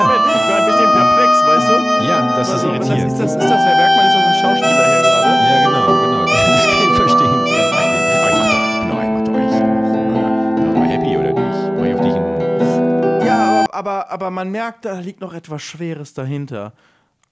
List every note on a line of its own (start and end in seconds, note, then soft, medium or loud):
0.00 0.33 A2 medium
0.00 0.95 E4 medium
0.07 0.30 D5 medium
0.29 0.70 E5 medium
0.34 0.94 A2 medium
0.34 0.93 A3 medium
0.69 2.76 D#5 medium
0.75 0.93 C4 medium
0.95 1.54 B2 medium
0.95 3.38 F#4 medium
1.56 2.15 B2 medium
1.56 2.57 A3 medium
1.97 3.38 C4 medium
2.16 2.79 B2 medium
2.58 3.38 A3 medium
2.81 3.21 C3 medium
3.20 3.41 D#3 medium
3.40 4.00 E2 medium
3.40 5.64 G4 medium
3.40 4.59 G5 loud
4.00 4.63 E2 medium
4.00 5.03 G3 medium
4.44 5.24 B3 medium
4.62 5.22 E2 medium
4.62 5.00 E5 medium
5.03 6.47 G3 medium
5.03 5.26 E5 medium
5.24 5.86 E2 medium
5.24 6.88 B3 medium
5.24 5.69 G5 loud
5.65 5.84 G4 medium
5.65 5.87 D5 medium
5.87 6.46 E2 medium
5.87 8.10 G4 medium
5.87 6.25 D5 medium
6.27 6.71 E5 loud
6.47 7.07 E2 medium
6.47 7.49 G3 medium
6.71 6.86 D5 loud
6.86 7.70 B3 medium
6.86 7.07 D5 medium
7.08 7.70 E2 medium
7.08 7.49 D5 medium
7.48 8.32 G3 medium
7.48 7.69 E5 medium
7.71 8.32 E2 medium
7.71 8.32 B3 medium
7.71 8.52 E5 medium
8.12 8.29 G4 medium
8.31 8.90 A2 medium
8.31 10.56 E4 medium
8.52 8.89 D5 medium
8.91 9.50 A2 medium
8.91 9.92 A3 medium
9.34 10.15 C4 medium
9.52 10.14 A2 medium
9.93 10.73 A3 medium
10.15 10.76 A2 medium
10.15 10.74 C4 medium
10.57 10.76 E4 medium
10.75 11.35 E2 medium
10.75 13.01 G4 medium
11.36 11.97 E2 medium
11.36 12.39 G3 medium
11.78 12.59 B3 medium
11.98 12.59 E2 medium
12.40 13.21 G3 medium
12.60 13.21 E2 medium
12.60 13.21 B3 medium
13.03 13.20 G4 medium
13.21 13.66 A2 medium
13.21 13.66 E4 medium
13.21 13.66 G5 medium